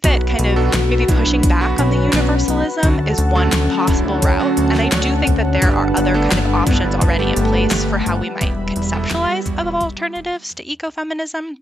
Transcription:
0.04 0.35 B1 loud
0.04 0.14 F#3 medium
0.04 0.14 B3 medium
0.04 0.14 D4 medium
0.04 1.10 F#4 loud
0.04 0.14 F#4 medium
0.04 2.80 F#4 medium
0.04 2.80 B4 medium
0.04 8.37 F#5 medium
0.04 2.80 B5 medium
0.04 kick loud
0.04 closed hi-hat medium
0.39 0.70 B1 loud
0.39 closed hi-hat medium
0.56 1.04 F#3 medium
0.56 1.04 B3 medium
0.56 1.04 D4 medium
0.56 1.04 A4 loud
0.73 1.04 B1 medium
0.73 snare loud
0.73 closed hi-hat loud
1.08 1.24 B1 loud
1.08 1.57 F#3 medium
1.08 1.57 B3 medium
1.08 1.66 D4 medium
1.08 1.57 D4 medium
1.08 1.57 E4 medium
1.08 kick loud
1.08 closed hi-hat medium
1.26 1.41 B1 medium
1.43 1.74 B1 medium
1.43 kick loud
1.43 closed hi-hat medium
1.61 2.09 D3 medium
1.61 2.09 F#3 medium
1.61 2.09 B3 medium
1.61 2.09 F#4 loud
1.78 2.09 B1 medium
1.78 2.69 C#4 loud
1.78 closed hi-hat medium
2.13 2.44 B1 medium
2.13 2.29 F#3 medium
2.13 2.29 B3 medium
2.13 2.29 D4 medium
2.13 2.29 F#4 loud
2.13 snare loud
2.13 closed hi-hat loud
2.48 2.63 B1 medium
2.48 closed hi-hat medium
2.83 3.14 D2 medium
2.83 2.93 F#3 medium
2.83 2.93 A3 medium
2.83 5.63 C#4 loud
2.83 2.93 D4 medium
2.83 5.59 F#4 medium
2.83 2.93 F#4 medium
2.83 5.59 A4 medium
2.83 5.59 A5 medium
2.83 kick loud
2.83 closed hi-hat medium
3.18 3.49 D2 medium
3.18 closed hi-hat medium
3.35 3.83 D3 medium
3.35 3.83 F#3 medium
3.35 3.83 A3 medium
3.35 3.83 A4 loud
3.52 3.68 D2 loud
3.52 snare loud
3.52 closed hi-hat loud
3.87 4.03 D1 medium
3.87 4.36 D3 medium
3.87 4.36 F#3 medium
3.87 4.36 A3 medium
3.87 4.36 E4 medium
3.87 kick loud
3.87 closed hi-hat medium
4.05 4.20 D2 medium
4.22 4.38 D2 medium
4.22 kick loud
4.22 closed hi-hat medium
4.40 4.88 D3 medium
4.40 4.88 F#3 medium
4.40 4.88 A3 medium
4.40 4.88 F#4 medium
4.57 4.88 D2 medium
4.57 closed hi-hat medium
4.75 snare soft
4.92 5.23 D2 medium
4.92 5.08 F#3 medium
4.92 5.08 A3 medium
4.92 5.08 D4 medium
4.92 5.08 F#4 medium
4.92 snare loud
4.92 closed hi-hat medium
5.27 5.58 D2 loud
5.27 kick medium
5.27 closed hi-hat medium
5.62 5.93 G1 loud
5.62 11.14 G3 medium
5.62 5.72 A3 medium
5.62 5.72 B3 medium
5.62 6.68 D4 loud
5.62 5.72 D4 medium
5.62 5.72 G4 medium
5.62 11.14 B4 medium
5.62 8.38 A5 medium
5.62 kick loud
5.62 closed hi-hat medium
5.97 6.28 G1 loud
5.97 closed hi-hat medium
6.14 6.62 A3 medium
6.14 6.62 B3 medium
6.14 6.62 D4 medium
6.14 6.62 A4 loud
6.32 6.63 G1 loud
6.32 snare loud
6.32 closed hi-hat medium
6.66 6.82 G1 loud
6.66 7.15 A3 medium
6.66 7.38 B3 medium
6.66 7.15 B3 medium
6.66 7.15 D4 medium
6.66 7.15 E4 medium
6.66 kick loud
6.66 closed hi-hat medium
6.84 7.00 G1 medium
7.01 7.32 G1 medium
7.01 kick loud
7.01 closed hi-hat loud
7.19 7.67 A3 medium
7.19 7.67 B3 medium
7.19 7.67 D4 medium
7.19 7.67 G4 medium
7.36 7.67 G1 medium
7.36 8.27 A3 loud
7.36 closed hi-hat medium
7.71 8.02 G1 medium
7.71 7.87 A3 medium
7.71 7.87 B3 medium
7.71 7.87 D4 medium
7.71 7.87 G4 loud
7.71 snare loud
7.71 closed hi-hat loud
8.06 8.21 G1 loud
8.06 closed hi-hat medium
8.41 8.72 E1 medium
8.41 11.06 G3 loud
8.41 8.51 G3 medium
8.41 8.51 B3 medium
8.41 8.51 E4 medium
8.41 8.51 G4 medium
8.41 11.14 E5 medium
8.41 11.14 B5 medium
8.41 kick loud
8.41 closed hi-hat medium
8.76 9.07 E1 loud
8.76 closed hi-hat medium
8.93 9.41 G3 medium
8.93 9.41 B3 medium
8.93 9.41 E4 medium
8.93 9.41 A4 loud
9.11 9.26 E1 loud
9.11 snare loud
9.11 closed hi-hat medium
9.46 9.61 E2 medium
9.46 9.94 G3 medium
9.46 9.94 B3 medium
9.46 9.94 E4 medium
9.46 9.94 F#4 medium
9.46 kick loud
9.46 closed hi-hat medium
9.63 9.78 E1 loud
9.81 9.96 E1 loud
9.81 kick loud
9.81 closed hi-hat medium
9.98 10.29 G3 medium
9.98 10.29 B3 medium
9.98 10.29 E4 medium
9.98 10.29 G4 loud
10.15 10.31 E1 medium
10.15 closed hi-hat medium
10.33 10.49 G3 medium
10.33 10.49 B3 medium
10.33 10.49 E4 medium
10.33 10.49 G4 medium
10.33 snare soft
10.50 10.81 E2 loud
10.50 snare loud
10.50 closed hi-hat medium
10.85 11.14 E2 medium
10.85 11.14 G3 medium
10.85 11.14 B3 medium
10.85 11.14 E4 medium
10.85 11.14 A4 loud
10.85 kick medium
10.85 closed hi-hat medium

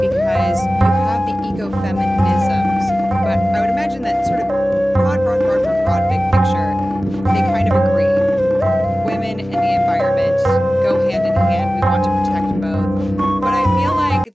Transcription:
0.00 0.81 C2 medium
0.00 0.81 G2 medium
0.00 0.14 C5 medium
0.00 tabla te medium
0.12 0.37 E5 medium
0.12 tabla ke medium
0.23 tabla te soft
0.35 0.60 F5 medium
0.35 tabla na medium
0.35 tabla ge medium
0.58 0.82 G5 medium
0.58 tabla ge soft
0.81 6.32 C2 medium
0.81 6.32 G2 medium
0.81 0.93 G5 medium
0.81 tabla na loud
0.81 tabla ge medium
0.93 1.51 G#5 medium
1.27 tabla te medium
1.39 tabla te medium
1.50 tabla ke soft
1.62 tabla te medium
1.73 tabla na medium
1.73 tabla ge medium
1.96 2.21 G5 medium
1.96 tabla ge soft
2.18 2.44 G#5 medium
2.18 tabla na medium
2.18 tabla ge medium
2.42 2.91 G5 medium
2.42 tabla te medium
2.54 tabla ge medium
2.65 tabla te medium
2.76 tabla te medium
2.88 3.14 F5 medium
2.88 tabla ke soft
2.99 tabla te medium
3.11 3.25 G5 medium
3.11 tabla na medium
3.11 tabla ge medium
3.23 3.92 F5 medium
3.34 tabla ge soft
3.57 tabla te medium
3.80 tabla te medium
4.03 4.51 F5 medium
4.03 tabla te medium
4.15 tabla te medium
4.26 tabla ke soft
4.38 tabla te medium
4.50 4.97 C#5 medium
4.50 tabla na medium
4.72 tabla ke soft
4.95 5.66 C5 medium
4.95 tabla na medium
4.95 tabla ge medium
5.41 tabla te medium
5.52 tabla te medium
5.64 5.88 E5 medium
5.64 tabla ke medium
5.75 tabla te medium
5.87 6.12 F5 medium
5.87 tabla na medium
5.87 tabla ge soft
6.10 6.33 G5 medium
6.10 tabla ge soft
6.33 11.80 C2 medium
6.33 11.81 G2 medium
6.33 6.98 G#5 medium
6.33 tabla na loud
6.33 tabla ge medium
6.79 tabla te medium
6.91 tabla te medium
7.03 tabla ke medium
7.14 tabla te medium
7.25 7.50 G5 medium
7.25 tabla na medium
7.25 tabla ge medium
7.48 7.73 F5 medium
7.48 tabla te medium
7.60 tabla ge medium
7.71 8.40 C#5 medium
7.71 tabla na medium
7.71 tabla ge medium
8.17 tabla te medium
8.29 tabla te medium
8.38 8.63 C5 medium
8.38 tabla ke medium
8.51 tabla te medium
8.61 8.86 E5 medium
8.61 tabla na medium
8.61 tabla ge medium
8.84 9.31 F5 medium
8.84 tabla ge medium
9.08 tabla te medium
9.31 tabla te medium
9.54 10.02 F5 medium
9.54 tabla te medium
9.65 tabla te medium
9.77 tabla ke medium
9.88 tabla te medium
10.00 10.47 C#5 medium
10.00 tabla na medium
10.22 tabla ke medium
10.45 10.58 B4 medium
10.45 tabla na medium
10.45 tabla ge medium
10.58 11.12 C5 medium
10.91 tabla te medium
11.02 tabla te medium
11.13 11.38 E5 medium
11.13 tabla ke medium
11.25 tabla te medium
11.36 11.60 F5 medium
11.36 tabla na medium
11.36 tabla ge medium
11.59 11.84 G5 medium
11.59 tabla te medium
11.82 14.24 C2 medium
11.82 14.24 G2 medium
11.82 12.51 G#5 medium
11.82 tabla na loud
11.82 tabla ge medium
12.28 tabla te medium
12.40 tabla te medium
12.51 tabla ke medium
12.63 tabla te medium
12.74 tabla na medium
12.74 tabla ge medium
12.97 tabla te medium
13.08 tabla ge soft
13.19 13.40 C#6 medium
13.19 tabla te medium
13.41 13.66 C6 medium
13.41 tabla na medium
13.65 13.90 B5 medium
13.65 tabla tin medium
13.65 tabla ge medium
13.88 13.93 C#6 medium
13.88 tabla te medium
13.92 14.11 C6 medium
14.10 14.24 G#5 medium
14.10 tabla na medium
14.10 tabla ge medium

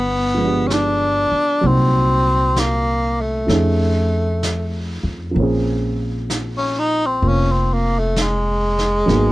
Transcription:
0.00 1.27 G1 medium
0.00 0.69 B3 medium
0.34 1.61 F3 soft
0.34 1.62 G#3 soft
0.40 1.64 B3 soft
0.40 1.65 D4 soft
0.45 1.66 G4 soft
0.67 0.74 C#4 medium
0.67 brush sweep soft
0.67 snare soft
0.67 hi-hat pedal soft
0.73 1.68 D4 medium
1.32 muted upright bass stroke soft
1.61 3.45 C2 medium
1.61 3.49 A#2 soft
1.61 3.48 F#3 medium
1.61 3.49 C4 soft
1.61 3.49 D#4 soft
1.61 brush sweep soft
1.66 2.61 C4 medium
1.66 3.51 F#4 medium
2.56 3.23 A#3 medium
2.56 brush sweep soft
2.56 snare soft
2.56 hi-hat pedal soft
3.21 5.06 A3 medium
3.47 5.00 F2 medium
3.47 5.30 F3 soft
3.47 5.36 A3 soft
3.47 5.37 C#4 soft
3.47 brush sweep soft
3.47 snare soft
3.51 5.37 D#4 soft
3.51 5.38 G#4 soft
4.43 brush sweep soft
4.43 snare soft
4.43 hi-hat pedal soft
5.03 5.33 F2 medium
5.31 9.05 F3 soft
5.31 7.20 A#3 soft
5.36 7.18 A#1 medium
5.36 7.21 C4 soft
5.36 brush sweep soft
5.40 9.10 C#4 soft
5.40 9.10 G#4 medium
6.30 brush sweep soft
6.30 snare soft
6.30 hi-hat pedal medium
6.57 6.81 C#4 medium
6.79 7.07 D#4 medium
7.06 7.30 C4 medium
7.22 9.04 F1 medium
7.22 9.06 A#3 soft
7.22 9.08 C4 soft
7.22 9.09 F4 soft
7.22 brush sweep soft
7.28 7.53 C#4 medium
7.52 7.75 C4 medium
7.73 8.00 A#3 medium
7.99 8.23 A3 medium
8.16 brush sweep soft
8.16 snare soft
8.16 hi-hat pedal soft
8.21 9.32 G#3 medium
8.78 snare soft
9.06 9.32 G#1 medium
9.06 9.32 F#3 medium
9.06 9.32 A#3 soft
9.06 9.32 B3 soft
9.06 9.32 D#4 soft
9.06 brush sweep soft
9.06 snare soft
9.11 9.32 G#4 medium

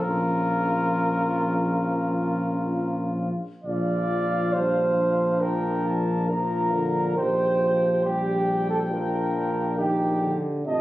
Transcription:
0.00 3.29 A#1 soft
0.00 3.29 F3 soft
0.00 3.33 C#4 soft
0.00 3.30 F4 soft
0.00 3.20 A#4 medium
3.64 7.13 A#1 soft
3.64 4.56 F3 soft
3.64 4.56 F4 soft
3.64 4.55 D5 medium
3.64 5.44 F5 soft
4.53 4.98 G3 soft
4.53 6.32 D4 soft
4.53 5.42 C5 medium
4.97 6.28 F3 soft
5.40 6.29 A#4 medium
5.40 5.88 G5 soft
5.86 6.31 A5 soft
6.29 6.74 F3 soft
6.29 7.17 F4 soft
6.29 7.16 A#4 medium
6.29 7.17 A#5 soft
6.73 7.19 D3 soft
7.17 10.34 A#1 soft
7.17 7.62 D#3 soft
7.17 8.94 G4 soft
7.17 8.03 C5 medium
7.17 8.03 G5 soft
7.61 8.06 F3 soft
8.04 8.92 G3 soft
8.04 8.69 G4 medium
8.04 10.34 G5 soft
8.69 8.79 A4 soft
8.91 9.77 F3 soft
8.91 9.81 D4 soft
8.91 9.77 A#4 medium
9.78 10.21 D#3 soft
9.78 10.38 D#4 soft
9.78 10.37 G4 medium
10.21 10.66 D3 soft
10.65 10.81 A1 soft
10.65 10.81 C3 soft
10.65 10.81 F4 soft
10.65 10.81 D#5 medium
10.65 10.81 A5 soft

